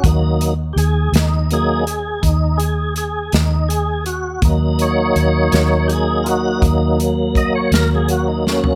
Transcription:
<<
  \new Staff \with { instrumentName = "Tonewheel organ" } { \time 12/8 \key ees \minor \tempo 4. = 55 r4 <g' aes'>8 ees'8 aes'8 aes'8 ees'8 aes'8 aes'8 ees'8 aes'8 ges'8 | r8 des''4. <g' aes'>8 <f' ges'>8 ees'8 r8 ees''16 des''16 bes'16 aes'16 ges'16 ees'16 des'8 | }
  \new Staff \with { instrumentName = "Tonewheel organ" } { \time 12/8 \key ees \minor <ges bes ees'>8 r4. <ges bes ees'>8 r2. r8 | <ges bes ees'>1. | }
  \new Staff \with { instrumentName = "Fingered electric bass" } { \clef bass \time 12/8 \key ees \minor ees,4 ees,8 ees,4. ees,4. ees,4. | ees,4 ees,8 ees,4. ees,4. ees,4. | }
  \new DrumStaff \with { instrumentName = "Drums" } \drummode { \time 12/8 <hh bd>8 hh8 hh8 <hh sn>8 hh8 hh8 <hh bd>8 hh8 hh8 <hh sn>8 hh8 hh8 | <hh bd>8 hh8 hh8 <hh sn>8 hh8 hh8 <hh bd>8 hh8 <hh bd>8 <hh sn>8 hh8 sn16 tomfh16 | }
>>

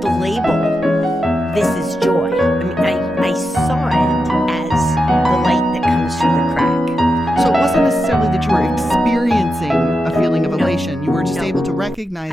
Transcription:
<<
  \new Staff \with { instrumentName = "Grand piano" } { \time 3/4 \key b \major \tempo 4 = 154 gis''8. fis''16 e''8 dis''8 cis''8 fis''8 | e''8. dis''16 cis''4 ais'8. b'16 | cis''4 dis''4 cis''8 r8 | fis''4 ais''4 b''4 |
ais''8. gis''16 fis''8 b''8 ais''4 | gis''4 ais''4 b''4 | ais''8. gis''16 fis''8 e''8 dis''8. e''16 | fis''4 gis''4 ais''4 |
gis''4 e''4 dis''4 | cis''2. | }
  \new Staff \with { instrumentName = "Grand piano" } { \time 3/4 \key b \major e,4 <e gis cis'>4 <e gis cis'>4 | e,4 <fis ais cis'>4 <fis ais cis'>4 | e,4 <fis ais cis'>4 <fis ais cis'>4 | dis,4 <fis b dis'>4 <fis b dis'>4 |
dis,4 <fis b dis'>4 <fis b dis'>4 | e,4 <e b cis'>4 <e b cis'>4 | e,4 <fis ais cis'>4 <fis ais cis'>4 | dis,4 <fis b dis'>4 <fis b dis'>4 |
e,4 <e b gis'>4 <e b gis'>4 | fis,4 <cis ais fis'>4 <cis ais fis'>4 | }
>>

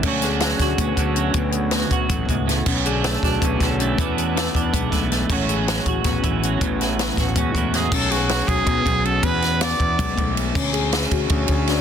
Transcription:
<<
  \new Staff \with { instrumentName = "Trumpet" } { \time 7/8 \key d \lydian \tempo 4 = 160 r2. r8 | r2. r8 | r2. r8 | r2. r8 |
r2. r8 | r2 fis'4 gis'8 | a'8 fis'4 gis'4. a'8 | b'4 d''2 r8 |
r2. r8 | }
  \new Staff \with { instrumentName = "Handpan" } { \time 7/8 \key d \lydian cis'8 gis'4 fis'8 b4 cis'8 | b4 b4 a8 b4 | cis'8 gis'4 fis'8 b4 cis'8 | b4 b4 gis8 a4 |
cis'8 gis'4 fis'8 b4 cis'8 | b4 b4 gis8 a4 | cis'8 gis'4 fis'8 b4 cis'8 | b4 b4 gis8 a4 |
cis'8 gis'4 fis'8 cis'4 d'8 | }
  \new Staff \with { instrumentName = "Clean electric guitar" } { \clef bass \time 7/8 \key d \lydian << { <d fis cis' fis'>4 fis8 fis'8 cis'4 fis8~ | fis4 fis8 fis'2 | r4 a8 d'8 cis'4 a8 | <e a b d'>4 a8 d'8 b4 a8 |
<e fis cis' fis'>4 fis8 fis'8 cis'4 fis8~ | fis4 fis8 fis'8 cis'4 fis8~ | fis2.~ fis8 | r2. r8 |
r2. r8 | } \\ { d,8 d2 d4 | d,2 fis,8 gis,8 a,8 | b,8 d2 d4 | e,8 e2 e4 |
a,8 e2 e4 | a,8 e2 e4 | r2. r8 | r2. r8 |
r2. r8 | } >> }
  \new Staff \with { instrumentName = "Fingered electric bass" } { \clef bass \time 7/8 \key d \lydian d,4. d,8 d,8 d,4 | d,4. d,8 a,,8 cis,4 | b,,4. b,,8 b,,8 b,,4 | e,4. e,8 b,,8 b,,4 |
a,,4. a,,8 a,,8 a,,4 | a,,4. a,,8 e,8 e,4 | b,,4. b,,8 b,,8 b,,4 | e,4. e,8 b,,8 b,,4 |
d,4. d,8 d,8 d,4 | }
  \new DrumStaff \with { instrumentName = "Drums" } \drummode { \time 7/8 <cymc bd>8 <hh sn>8 <hh sn>8 <hh bd sn>8 <hh bd>8 <hh bd>8 hh8 | <hh bd>8 hh8 <hh sn>8 <hh bd>8 <hh bd>8 <hh bd>8 <hh sn>8 | <cymc bd>8 hh8 <hh sn>8 <hh bd sn>8 <hh bd>8 <hh bd sn>8 hh8 | <hh bd>8 hh8 <hh sn>8 <hh bd>8 <hh bd>8 <hh bd sn>8 <hh sn>8 |
<cymc bd>8 hh8 <hh sn>8 <hh bd>8 <hh bd sn>8 <hh bd>8 hh8 | <hh bd>8 <hh sn>8 <hh sn>8 <hh bd sn>8 <hh bd>8 <hh bd>8 <hh sn>8 | <cymc bd>8 <cymr sn>8 <cymr sn>8 <bd cymr>8 <bd cymr>8 <bd cymr>8 cymr8 | <bd cymr>8 <cymr sn>8 <cymr sn>8 <bd cymr>8 <bd cymr>8 <bd cymr>8 cymr8 |
<cymc bd>8 cymr8 <cymr sn>8 <bd cymr>8 <bd cymr>8 <bd cymr>8 <cymr sn>8 | }
>>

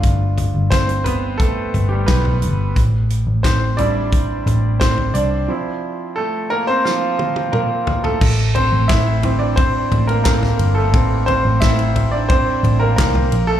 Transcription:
<<
  \new Staff \with { instrumentName = "Grand piano" } { \time 4/4 \key a \phrygian \tempo 4 = 88 << { r4 <c' c''>8 <b b'>8 <a a'>8. <g g'>16 <b b'>8. r16 | r4 <c' c''>8 <d' d''>8 r4 <c' c''>8 <d' d''>8 | r4 <a a'>8 <bes bes'>16 <c' c''>16 <f f'>4 <bes bes'>8. <a a'>16~ | <a a'>8 <c' c''>8 <e' e''>8. <d' d''>16 <c' c''>8. <bes bes'>16 <bes bes'>8. <a a'>16~ |
<a a'>8 <c' c''>8 <e' e''>8. <d' d''>16 <c' c''>8. <bes bes'>16 <bes bes'>8. <a a'>16 | } \\ { <a d' f'>2.~ <a d' f'>8 r8 | r4. <g c' e'>8 r2 | <f c' e'>1 | r4. <e c'>4. <e c' a'>8 r8 |
<e a c'>8 r2. r8 | } >> }
  \new Staff \with { instrumentName = "Picked electric bass" } { \clef bass \time 4/4 \key a \phrygian g,,8. g,,4.~ g,,16 g,,8 b,,8 g,,8 | a,,8. a,,4.~ a,,16 a,,4 c,8 | r1 | a,,8. a,,4.~ a,,16 a,,4 g,,8 |
a,,8. a,,4.~ a,,16 a,,8 c,8 bes,,8 | }
  \new DrumStaff \with { instrumentName = "Drums" } \drummode { \time 4/4 <hh bd>8 <hh tomfh>8 <hc hh bd sn>16 hh16 <hh tomfh>8 <hh bd>8 <hh tomfh>8 <hc hh bd sn>16 tomfh16 hh8 | <hh bd>8 hh8 <hc hh bd sn>8 <hh tomfh>8 <hh bd>8 <hh tomfh>8 <hc hh bd sn>16 tomfh16 hh8 | r4 r4 sn8 tommh16 tommh16 toml8 tomfh16 tomfh16 | <cymc bd>8 <cymr tomfh>8 <hc bd cymr sn>8 <cymr tomfh>8 <bd cymr>8 <cymr tomfh>16 cymr16 <hc bd cymr sn>16 <sn tomfh>16 cymr8 |
<bd cymr>8 <cymr tomfh>8 <hc bd cymr sn>16 cymr16 <cymr tomfh>8 <bd cymr>8 <cymr tomfh>8 <hc bd cymr sn>16 tomfh16 cymr8 | }
>>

